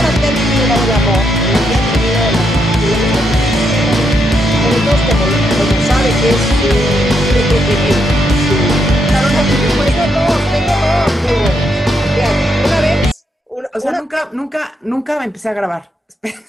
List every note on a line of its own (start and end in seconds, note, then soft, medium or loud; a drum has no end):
0.00 0.14 B2 medium
0.00 0.15 B2 medium
0.00 0.16 F#3 medium
0.00 0.16 F#3 loud
0.00 0.16 B3 loud
0.00 0.16 B3 medium
0.00 0.17 D4 loud
0.00 0.16 E4 medium
0.00 0.16 E5 loud
0.15 0.30 A1 medium
0.15 1.53 A2 medium
0.15 1.54 E3 medium
0.15 1.55 A3 loud
0.15 1.54 C#4 medium
0.15 0.35 D4 medium
0.15 1.55 E4 loud
0.15 0.36 D5 medium
0.15 kick loud
0.15 crash medium
0.34 0.48 A1 loud
0.34 0.74 C#4 medium
0.34 0.75 C#5 loud
0.34 crash medium
0.54 0.68 A1 loud
0.54 crash medium
0.74 0.88 A1 medium
0.74 1.13 C#4 medium
0.74 1.17 C#5 medium
0.74 snare loud
0.74 crash medium
0.93 1.09 A1 loud
0.93 1.72 A2 medium
0.93 1.73 E3 medium
0.93 1.75 A3 medium
0.93 kick medium
0.93 crash medium
1.15 1.29 A1 medium
1.15 1.52 E4 medium
1.15 1.54 E5 loud
1.15 kick loud
1.15 crash medium
1.34 1.48 A1 medium
1.34 crash medium
1.54 1.68 A1 loud
1.54 1.73 A2 medium
1.54 1.73 E3 medium
1.54 1.74 A3 medium
1.54 1.74 C#4 medium
1.54 1.74 E4 medium
1.54 1.74 F#4 medium
1.54 1.74 F#5 loud
1.54 snare loud
1.54 crash medium
1.73 1.88 A1 medium
1.73 3.12 A2 medium
1.73 3.12 E3 medium
1.73 3.13 A3 loud
1.73 3.13 C#4 medium
1.73 3.13 E4 loud
1.73 1.94 G4 medium
1.73 1.94 G5 loud
1.73 kick medium
1.73 crash medium
1.95 2.08 A1 loud
1.95 2.32 E4 medium
1.95 2.32 E5 loud
1.95 kick loud
1.95 crash medium
2.14 2.28 A1 medium
2.14 crash medium
2.34 2.47 A1 medium
2.34 3.10 A4 medium
2.34 3.16 A5 loud
2.34 snare loud
2.34 crash medium
2.53 2.68 A1 medium
2.53 3.31 A2 medium
2.53 3.33 E3 medium
2.53 3.34 A3 loud
2.53 kick medium
2.53 crash medium
2.74 2.87 A1 medium
2.74 kick loud
2.74 crash medium
2.93 3.07 A1 loud
2.93 crash medium
3.12 3.33 A1 loud
3.12 3.32 A2 medium
3.12 3.32 E3 medium
3.12 3.33 A3 medium
3.12 3.32 C#4 loud
3.12 3.33 E4 loud
3.12 3.51 F#4 medium
3.12 3.55 F#5 medium
3.12 snare loud
3.12 crash medium
3.32 3.47 A1 medium
3.32 4.69 A2 medium
3.32 4.70 D3 medium
3.32 4.71 A3 loud
3.32 4.72 D4 medium
3.32 4.71 F#4 loud
3.32 kick loud
3.32 crash loud
3.52 3.66 A1 loud
3.52 3.91 D4 medium
3.52 3.93 D5 medium
3.52 crash medium
3.72 3.85 A1 loud
3.72 crash medium
3.91 4.05 A1 medium
3.91 4.30 D4 medium
3.91 4.34 D5 medium
3.91 snare loud
3.91 crash medium
4.10 4.26 A1 medium
4.10 4.88 D3 medium
4.10 4.90 A3 medium
4.10 4.92 D4 medium
4.10 kick medium
4.10 crash medium
4.32 4.46 A1 medium
4.32 4.70 E4 medium
4.32 4.72 E5 loud
4.32 kick loud
4.32 crash medium
4.51 4.66 A1 loud
4.51 crash medium
4.70 4.84 A1 loud
4.70 4.89 A2 medium
4.70 4.89 D3 medium
4.70 4.90 A3 medium
4.70 4.91 D4 medium
4.70 5.09 E4 medium
4.70 4.91 F#4 loud
4.70 5.14 E5 medium
4.70 snare loud
4.70 crash medium
4.90 5.05 A1 medium
4.90 6.28 A2 medium
4.90 6.29 D3 medium
4.90 6.29 A3 loud
4.90 6.30 D4 medium
4.90 6.30 F#4 loud
4.90 kick medium
4.90 crash medium
5.11 5.25 A1 loud
5.11 5.50 D4 medium
5.11 5.53 D5 medium
5.11 kick loud
5.11 crash medium
5.31 5.44 A1 medium
5.31 crash medium
5.50 5.64 A1 medium
5.50 5.89 D4 medium
5.50 5.93 D5 medium
5.50 snare loud
5.50 crash medium
5.70 5.84 A1 medium
5.70 6.50 D3 medium
5.70 6.49 A3 medium
5.70 9.20 D4 loud
5.70 kick medium
5.70 crash medium
5.90 6.04 A1 loud
5.90 6.11 F#4 medium
5.90 kick loud
5.90 crash loud
5.95 6.13 F#5 medium
6.10 6.23 A1 loud
6.10 6.30 D4 medium
6.10 6.32 D5 medium
6.10 crash medium
6.29 6.43 A1 medium
6.29 6.48 A2 medium
6.29 6.49 D3 medium
6.29 6.49 A3 loud
6.29 6.68 C#4 medium
6.29 6.71 D4 medium
6.29 6.50 F#4 medium
6.29 snare loud
6.29 crash medium
6.34 6.73 C#5 medium
6.51 6.64 F#1 medium
6.51 kick medium
6.51 crash medium
6.69 6.84 G1 loud
6.69 8.11 G2 medium
6.69 8.08 D3 loud
6.69 8.10 G3 loud
6.69 8.09 B3 medium
6.69 7.08 B3 medium
6.69 8.08 D4 loud
6.69 kick loud
6.69 crash medium
6.73 7.11 B4 loud
6.90 7.03 G1 loud
6.90 crash medium
7.09 7.23 G1 loud
7.09 7.29 B3 medium
7.09 7.31 B4 medium
7.09 snare loud
7.09 crash loud
7.30 7.43 G1 loud
7.30 7.49 B3 medium
7.30 7.51 B4 medium
7.30 kick medium
7.30 crash medium
7.48 7.64 G1 medium
7.48 8.26 G2 medium
7.48 8.27 D3 medium
7.48 8.29 G3 medium
7.48 kick loud
7.48 crash medium
7.52 9.45 D4 medium
7.52 9.45 D5 medium
7.70 7.83 G1 loud
7.70 crash medium
7.90 8.03 G1 medium
7.90 snare loud
7.90 crash medium
8.08 8.23 G1 loud
8.08 8.28 G2 medium
8.08 8.28 D3 medium
8.08 8.29 G3 medium
8.08 8.30 B3 medium
8.08 8.31 D4 medium
8.08 kick medium
8.08 crash medium
8.28 8.43 G1 medium
8.28 9.66 G2 loud
8.28 9.66 D3 medium
8.28 9.67 G3 loud
8.28 9.66 B3 loud
8.28 9.65 D4 loud
8.28 kick loud
8.28 crash medium
8.50 8.63 G1 medium
8.50 crash medium
8.69 8.82 G1 medium
8.69 snare loud
8.69 crash medium
8.89 9.02 G1 medium
8.89 kick medium
8.89 crash medium
9.06 9.22 G1 medium
9.06 9.85 G2 medium
9.06 9.86 D3 medium
9.06 9.86 G3 medium
9.06 kick loud
9.06 crash medium
9.28 9.41 G1 loud
9.28 crash medium
9.48 9.61 G1 medium
9.48 9.78 B3 soft
9.48 9.81 B4 medium
9.48 snare medium
9.66 9.80 G1 medium
9.66 9.85 G2 medium
9.66 9.86 D3 medium
9.66 9.86 G3 medium
9.66 9.86 B3 medium
9.66 9.85 D4 medium
9.66 snare loud
9.82 9.88 C#5 medium
9.87 10.04 G1 loud
9.87 10.03 G2 medium
9.87 10.03 D3 loud
9.87 10.03 G3 loud
9.87 10.03 B3 loud
9.87 10.04 D4 loud
9.87 10.44 D4 medium
9.87 10.49 D5 medium
9.87 kick loud
9.87 crash medium
10.08 10.24 G1 medium
10.28 10.60 G1 medium
10.28 snare loud
10.28 crash medium
10.47 10.66 F#4 medium
10.47 10.67 F#5 medium
10.67 11.00 G1 medium
10.67 11.05 G4 medium
10.67 11.04 G5 loud
10.67 crash medium
11.06 11.23 E2 medium
11.06 snare loud
11.06 crash medium
11.26 11.42 G1 medium
11.26 11.46 E4 medium
11.26 11.47 E5 medium
11.45 11.79 G1 medium
11.45 11.61 G2 medium
11.45 11.62 D3 loud
11.45 11.62 G3 medium
11.45 11.62 B3 loud
11.45 11.62 D4 loud
11.45 11.84 D4 medium
11.45 11.85 D5 loud
11.45 kick loud
11.45 crash medium
11.86 12.02 G1 medium
11.86 12.23 D4 medium
11.86 12.24 D5 medium
11.86 snare loud
11.86 crash medium
12.05 12.22 G1 medium
12.25 12.42 G1 medium
12.25 12.63 D4 medium
12.25 12.63 D5 medium
12.25 crash medium
12.44 12.61 G1 loud
12.64 12.82 G1 medium
12.64 13.02 D4 medium
12.64 13.06 D5 medium
12.64 snare loud
12.64 crash medium
12.84 13.01 G1 medium
13.03 13.12 D2 loud
13.03 13.12 D3 medium
13.03 13.12 F#3 loud
13.03 13.12 A3 loud
13.03 13.12 D4 loud
13.03 13.12 F#4 medium
13.03 13.12 F#5 loud
13.03 kick loud
13.03 crash medium